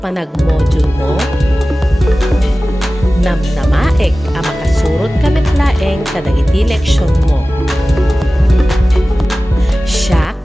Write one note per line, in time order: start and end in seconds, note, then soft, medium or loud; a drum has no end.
0.38 0.59 C#2 loud
0.38 0.94 C#3 loud
0.38 2.00 C#3 medium
0.38 0.94 C#4 medium
0.38 3.60 C#4 medium
0.38 2.00 E4 medium
0.38 0.95 E4 medium
0.38 0.95 G#4 loud
0.38 0.55 C#5 medium
0.38 2.00 G#5 medium
0.38 kick loud
0.38 closed hi-hat medium
0.49 cross-stick loud
0.59 0.69 E2 loud
0.59 0.75 B4 medium
0.59 kick medium
0.59 closed hi-hat medium
0.66 1.38 C#2 loud
0.66 kick loud
0.66 closed hi-hat medium
0.73 closed hi-hat soft
0.80 closed hi-hat medium
1.00 1.29 A4 medium
1.09 1.33 C#3 medium
1.09 1.34 C#4 medium
1.09 1.34 E4 medium
1.09 1.34 G#4 medium
1.20 1.97 C#5 loud
1.20 clap loud
1.20 closed hi-hat medium
1.31 1.46 B4 medium
1.39 1.89 C#2 loud
1.39 1.87 C#3 medium
1.39 1.87 C#4 medium
1.39 1.88 E4 medium
1.39 1.88 G#4 medium
1.39 kick loud
1.39 closed hi-hat medium
1.51 1.58 A4 medium
1.61 1.99 G#4 medium
1.61 closed hi-hat medium
1.91 2.01 C#2 loud
1.91 kick loud
2.00 2.31 F#1 loud
2.00 2.56 F#3 loud
2.00 6.84 A3 medium
2.00 2.17 F#4 medium
2.00 2.56 F#4 medium
2.00 3.62 F#4 medium
2.00 2.57 A4 medium
2.00 2.39 B4 loud
2.00 2.57 C#5 loud
2.00 kick loud
2.00 closed hi-hat medium
2.12 cross-stick medium
2.21 2.37 F#4 medium
2.21 clap loud
2.21 closed hi-hat medium
2.32 2.84 F#1 loud
2.32 kick loud
2.42 2.80 A4 medium
2.42 closed hi-hat medium
2.62 2.77 G#4 medium
2.71 2.95 F#3 medium
2.71 2.96 F#4 medium
2.71 2.96 A4 medium
2.71 2.97 C#5 medium
2.82 2.94 A1 medium
2.82 2.98 A4 medium
2.82 clap loud
2.82 closed hi-hat medium
2.93 3.02 F#1 loud
3.01 3.61 F#1 loud
3.01 3.33 F#3 medium
3.01 3.34 F#4 medium
3.01 3.34 A4 medium
3.01 3.18 B4 medium
3.01 3.35 E5 medium
3.01 kick loud
3.23 3.42 C#5 medium
3.23 3.39 C#5 medium
3.23 closed hi-hat medium
3.41 3.58 F#3 medium
3.41 3.58 F#4 medium
3.41 3.59 A4 medium
3.41 3.59 C#5 medium
3.41 3.63 D5 medium
3.41 open hi-hat medium
3.63 3.83 D2 loud
3.63 4.18 D3 loud
3.63 6.85 D3 medium
3.63 4.19 D4 medium
3.63 8.46 E4 medium
3.63 4.19 E4 medium
3.63 6.85 F#4 medium
3.63 4.20 F#4 loud
3.63 3.79 D5 medium
3.63 kick loud
3.63 closed hi-hat medium
3.74 cross-stick loud
3.84 4.32 D2 loud
3.84 4.00 B4 medium
3.84 kick medium
3.84 closed hi-hat medium
3.91 kick loud
3.91 closed hi-hat medium
3.97 closed hi-hat soft
4.04 closed hi-hat medium
4.24 4.53 A4 medium
4.33 4.57 D3 medium
4.33 4.58 D4 medium
4.33 4.58 E4 medium
4.33 4.59 G#4 medium
4.44 5.22 E5 medium
4.44 clap loud
4.44 closed hi-hat medium
4.55 4.70 B4 medium
4.64 4.97 D2 loud
4.64 5.12 D3 medium
4.64 5.12 D4 medium
4.64 5.12 E4 medium
4.64 5.13 F#4 medium
4.64 kick loud
4.64 closed hi-hat medium
4.75 4.83 A4 medium
4.85 5.23 G#4 medium
4.85 closed hi-hat medium
4.95 5.15 A2 medium
5.16 5.37 A2 loud
5.16 kick loud
5.25 5.80 D3 medium
5.25 5.81 D4 medium
5.25 5.81 E4 medium
5.25 5.41 F#4 loud
5.25 5.82 F#4 loud
5.25 5.64 D5 loud
5.25 kick loud
5.25 closed hi-hat medium
5.36 5.45 D3 loud
5.36 cross-stick loud
5.46 5.95 D2 loud
5.46 5.62 F#4 medium
5.46 kick medium
5.46 clap medium
5.46 closed hi-hat soft
5.56 kick loud
5.56 closed hi-hat medium
5.66 6.04 A4 medium
5.66 closed hi-hat medium
5.86 6.02 G#4 medium
5.95 6.20 D3 medium
5.95 6.20 D4 medium
5.95 6.20 E4 medium
5.95 6.21 F#4 medium
6.06 6.22 A4 medium
6.06 clap loud
6.06 closed hi-hat medium
6.26 6.46 D2 loud
6.26 6.58 D3 medium
6.26 6.58 D4 medium
6.26 6.59 E4 medium
6.26 6.59 G#4 medium
6.26 6.43 B4 medium
6.26 kick loud
6.47 6.86 D2 loud
6.47 6.63 C#5 medium
6.47 kick loud
6.47 closed hi-hat medium
6.66 6.83 D3 medium
6.66 6.83 D4 medium
6.66 6.84 E4 medium
6.66 6.84 A4 medium
6.66 open hi-hat medium
6.87 7.07 C#2 loud
6.87 7.42 C#3 loud
6.87 8.48 C#3 medium
6.87 7.43 C#4 medium
6.87 8.48 C#4 medium
6.87 7.43 E4 medium
6.87 7.44 G#4 loud
6.87 7.03 C#5 medium
6.87 8.48 G#5 medium
6.87 kick loud
6.87 closed hi-hat medium
6.98 cross-stick loud
7.08 7.18 E2 loud
7.08 7.24 B4 medium
7.08 kick medium
7.08 closed hi-hat medium
7.15 7.86 C#2 loud
7.15 kick loud
7.15 closed hi-hat medium
7.22 closed hi-hat soft
7.28 closed hi-hat medium
7.49 7.77 A4 medium
7.57 7.82 C#3 medium
7.57 7.82 C#4 medium
7.57 7.83 E4 medium
7.57 7.83 G#4 medium
7.69 8.46 C#5 loud
7.69 clap loud
7.69 closed hi-hat medium
7.79 7.95 B4 medium
7.87 8.38 C#2 loud
7.87 8.35 C#3 medium
7.87 8.36 C#4 medium
7.87 8.36 E4 medium
7.87 8.37 G#4 medium
7.87 kick loud
7.87 closed hi-hat medium
7.99 8.07 A4 medium
8.09 8.47 G#4 medium
8.09 closed hi-hat medium
8.40 8.50 C#2 loud
8.40 kick loud
8.49 8.79 F#1 loud
8.49 9.04 F#3 medium
8.49 10.25 A3 medium
8.49 10.11 C#4 medium
8.49 8.65 F#4 medium
8.49 9.05 F#4 medium
8.49 10.25 F#4 medium
8.49 9.05 A4 medium
8.49 8.88 B4 loud
8.49 9.06 C#5 loud
8.49 kick loud
8.49 closed hi-hat medium
8.60 cross-stick loud
8.70 8.86 F#4 medium
8.70 clap medium
8.70 closed hi-hat medium
8.80 9.33 F#1 loud
8.80 kick loud
8.90 9.29 A4 medium
8.90 closed hi-hat medium
9.10 9.26 G#4 medium
9.19 9.44 F#3 medium
9.19 9.44 F#4 medium
9.19 9.45 A4 medium
9.19 9.45 C#5 medium
9.31 9.43 A1 loud
9.31 9.47 A4 medium
9.31 clap loud
9.31 closed hi-hat medium
9.41 9.51 F#1 loud
9.50 10.10 F#1 loud
9.50 9.82 F#3 medium
9.50 9.83 F#4 medium
9.50 9.83 A4 medium
9.50 9.67 B4 medium
9.50 9.83 E5 medium
9.50 kick loud
9.72 9.91 C#5 medium
9.72 9.87 C#5 medium
9.72 closed hi-hat medium
9.90 10.07 F#3 medium
9.90 10.07 F#4 medium
9.90 10.07 A4 medium
9.90 10.08 C#5 medium
9.90 10.11 D5 medium
9.90 open hi-hat medium
10.12 10.25 D2 loud
10.12 10.25 D3 loud
10.12 10.25 D3 medium
10.12 10.25 D4 loud
10.12 10.25 E4 medium
10.12 10.25 F#4 loud
10.12 10.25 D5 medium
10.12 kick loud
10.12 closed hi-hat medium